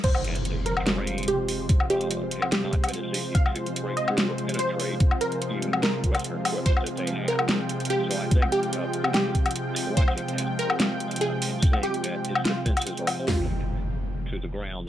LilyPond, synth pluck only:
\new Staff \with { instrumentName = "Synth pluck" } { \time 4/4 \key f \minor \tempo 4 = 145 c''4. bes'4. g'4~ | g'8 g'4. g'2 | f''4. ees''4. c''4~ | c''8 bes'4. bes'2 |
c''4. bes'4. g'4~ | g'8 g'4. g'2 | c''4. bes'4. aes'4~ | aes'8 g'4. f'2 |
f'8 r2. r8 | }